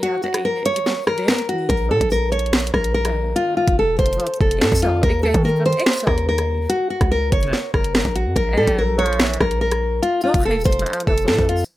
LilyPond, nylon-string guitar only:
\new Staff \with { instrumentName = "Nylon-string guitar" } { \time 4/4 \key bes \minor \tempo 4 = 144 ges'8 ges'8 bes'8 des''4 bes'8 bes'8 ges'8 | bes'8 a'8 bes'8 des''4 bes'8 bes'4 | f'8 f'8 a'8 c''4 a'8 a'8 f'8 | bes'8 a'8 bes'8 c''4 bes'8 bes'4 |
ges'8 ges'8 bes'8 des''4 bes'8 bes'8 ges'8 | bes'8 a'8 bes'8 des''4 bes'8 bes'4 | f'8 f'8 a'8 c''4 a'8 a'8 f'8 | }